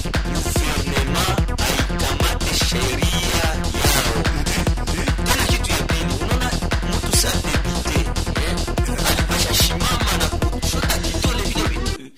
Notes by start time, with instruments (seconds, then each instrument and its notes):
0.04 analog synth bass E1, acid bass F3, closed hi-hat, shekere
0.15 acid bass E3, kick, clap, closed hi-hat, shekere
0.25 analog synth bass E1, acid bass F3, closed hi-hat, shekere
0.35 analog synth bass E1, acid bass E3, open hi-hat, shekere
0.45 analog synth bass E1, acid bass F4, closed hi-hat, shekere
0.56 acid bass F4, kick, closed hi-hat, shekere
0.66 analog synth bass F1, acid bass B3, closed hi-hat
0.76 analog synth bass F1, acid bass F3, open hi-hat, shekere
0.87 analog synth bass F1, acid bass F3, closed hi-hat, shekere
0.96 acid bass E3, kick, clap, closed hi-hat, shekere
1.07 analog synth bass B1, acid bass F3, closed hi-hat
1.17 analog synth bass B1, acid bass E3, open hi-hat, shekere
1.27 analog synth bass B1, acid bass F4, closed hi-hat, shekere
1.38 acid bass E3, kick, closed hi-hat, shekere
1.48 analog synth bass E1, acid bass B3, closed hi-hat
1.58 analog synth bass E1, acid bass F3, open hi-hat, shekere
1.69 analog synth bass E1, acid bass F3, closed hi-hat, shekere
1.79 acid bass E3, kick, clap, closed hi-hat, shekere
1.89 analog synth bass E1, acid bass F3, closed hi-hat, shekere
1.99 analog synth bass E1, acid bass E3, open hi-hat, shekere
2.10 analog synth bass E1, acid bass F4, closed hi-hat, shekere
2.20 acid bass F4, kick, closed hi-hat, shekere
2.30 analog synth bass E1, acid bass B3, closed hi-hat
2.41 analog synth bass E1, acid bass F3, open hi-hat, shekere
2.51 analog synth bass E1, acid bass F3, closed hi-hat, shekere
2.61 acid bass E3, kick, clap, closed hi-hat, shekere
2.71 analog synth bass E2, acid bass F3, closed hi-hat
2.82 analog synth bass G1, acid bass E3, open hi-hat, shekere
2.92 analog synth bass G1, acid bass F4, closed hi-hat, shekere
3.02 acid bass E3, kick, closed hi-hat, shekere
3.13 analog synth bass E2, acid bass B3, clap, closed hi-hat
3.23 analog synth bass E1, acid bass F3, open hi-hat, shekere
3.33 analog synth bass E1, acid bass F3, closed hi-hat, shekere
3.43 acid bass E3, kick, clap, closed hi-hat, shekere
3.54 analog synth bass E1, acid bass F3, closed hi-hat, shekere
3.64 analog synth bass E1, acid bass E3, open hi-hat, shekere
3.74 analog synth bass E1, acid bass F4, closed hi-hat, shekere
3.84 acid bass F4, kick, closed hi-hat, shekere
3.95 analog synth bass F1, acid bass B3, closed hi-hat
4.04 analog synth bass F1, acid bass E3, open hi-hat, shekere
4.15 analog synth bass F1, acid bass E3, closed hi-hat, shekere
4.26 acid bass E3, kick, clap, closed hi-hat, shekere
4.36 analog synth bass D1, acid bass D3, closed hi-hat
4.46 analog synth bass D1, acid bass F3, open hi-hat, shekere
4.56 analog synth bass D1, acid bass F3, closed hi-hat, shekere
4.67 acid bass E3, kick, closed hi-hat, shekere
4.77 analog synth bass E1, acid bass B3, closed hi-hat
4.87 analog synth bass E1, acid bass F3, open hi-hat, shekere
4.97 analog synth bass E1, acid bass F3, closed hi-hat, shekere
5.08 acid bass E3, kick, clap, closed hi-hat, shekere
5.18 analog synth bass E1, acid bass F3, closed hi-hat, shekere
5.28 analog synth bass E1, acid bass E3, open hi-hat, shekere
5.39 analog synth bass E1, acid bass F4, closed hi-hat, shekere
5.49 acid bass F4, kick, closed hi-hat, shekere
5.59 analog synth bass E1, acid bass B3, closed hi-hat
5.69 analog synth bass E1, acid bass F3, open hi-hat, shekere
5.79 analog synth bass E1, acid bass F3, closed hi-hat, shekere
5.90 acid bass E3, kick, clap, closed hi-hat, shekere
6.00 analog synth bass E2, acid bass F3, closed hi-hat
6.10 analog synth bass G1, acid bass E3, open hi-hat, shekere
6.21 analog synth bass G1, acid bass F4, closed hi-hat, shekere
6.31 acid bass E3, kick, closed hi-hat, shekere
6.41 analog synth bass E2, acid bass B3, clap, closed hi-hat
6.52 analog synth bass E1, acid bass F3, open hi-hat, shekere
6.62 analog synth bass E1, acid bass F3, closed hi-hat, shekere
6.72 acid bass E3, kick, clap, closed hi-hat, shekere
6.82 analog synth bass E1, acid bass F3, closed hi-hat, shekere
6.92 analog synth bass E1, acid bass E3, open hi-hat, shekere
7.02 analog synth bass E1, acid bass F4, closed hi-hat, shekere
7.13 acid bass F4, kick, closed hi-hat, shekere
7.23 analog synth bass F1, acid bass B3, closed hi-hat
7.34 analog synth bass F1, acid bass F3, open hi-hat, shekere
7.44 analog synth bass F1, acid bass F3, closed hi-hat, shekere
7.54 acid bass E3, kick, clap, closed hi-hat, shekere
7.65 analog synth bass B1, acid bass F3, closed hi-hat
7.75 analog synth bass B1, acid bass E3, open hi-hat, shekere
7.85 analog synth bass B1, acid bass F4, zap, shekere
7.95 acid bass E3, kick, closed hi-hat, shekere
8.06 analog synth bass E1, acid bass B3, closed hi-hat
8.16 analog synth bass E1, acid bass F3, open hi-hat, shekere
8.26 analog synth bass E1, acid bass F3, closed hi-hat, shekere
8.37 acid bass E3, kick, clap, closed hi-hat, shekere
8.46 analog synth bass E1, acid bass F3, closed hi-hat, shekere
8.57 analog synth bass E1, acid bass E3, open hi-hat, shekere
8.67 analog synth bass E1, acid bass F4, closed hi-hat, shekere
8.77 acid bass F4, kick, closed hi-hat, shekere
8.88 analog synth bass E1, acid bass B3, closed hi-hat
8.98 analog synth bass E1, acid bass F3, open hi-hat, shekere
9.08 analog synth bass E1, acid bass F3, closed hi-hat, shekere
9.18 acid bass E3, kick, clap, closed hi-hat, shekere
9.29 analog synth bass E2, acid bass F3, closed hi-hat
9.39 analog synth bass G1, acid bass E3, open hi-hat, shekere
9.49 analog synth bass G1, acid bass F4, closed hi-hat, shekere
9.60 acid bass E3, kick, closed hi-hat, shekere
9.70 analog synth bass E2, acid bass B3, clap, closed hi-hat, shekere
9.80 analog synth bass E1, acid bass F3, open hi-hat, shekere
9.90 analog synth bass E1, acid bass F3, closed hi-hat, shekere
10.01 acid bass E3, kick, clap, closed hi-hat, shekere
10.11 analog synth bass E1, acid bass F3, closed hi-hat, shekere
10.21 analog synth bass E1, acid bass E3, open hi-hat, shekere
10.32 analog synth bass E1, acid bass F4, closed hi-hat, shekere
10.42 acid bass F4, kick, closed hi-hat, reverse cymbal, shekere
10.52 analog synth bass F1, acid bass B3, closed hi-hat, shekere
10.63 analog synth bass E1, acid bass E3, open hi-hat, shekere
10.73 analog synth bass D1, acid bass E3, closed hi-hat, shekere
10.83 acid bass E3, kick, clap, closed hi-hat, shekere
10.93 analog synth bass E1, acid bass F3, closed hi-hat, shekere
11.03 analog synth bass E1, acid bass E4, open hi-hat, shekere
11.13 analog synth bass E1, acid bass E4, closed hi-hat, shekere
11.24 acid bass E3, synth drone A3 A4, digital synth lead E4, kick, closed hi-hat, shekere
11.34 analog synth bass E1, acid bass B3, closed hi-hat
11.45 analog synth bass E1, acid bass F3, open hi-hat, shekere
11.55 analog synth bass E1, acid bass F3, digital synth lead E4, closed hi-hat, shekere
11.65 acid bass E3, kick, clap, closed hi-hat, shekere
11.76 analog synth bass E1, acid bass B3, digital synth lead G4, closed hi-hat, shekere
11.86 analog synth bass E1, acid bass E3, open hi-hat, shekere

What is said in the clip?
guvernema aikamate sheria yao. Ndi ndi. Tena kitu ya pili unaona mtu sa depute eh? alipasha shimama na kushota kidole vile vitu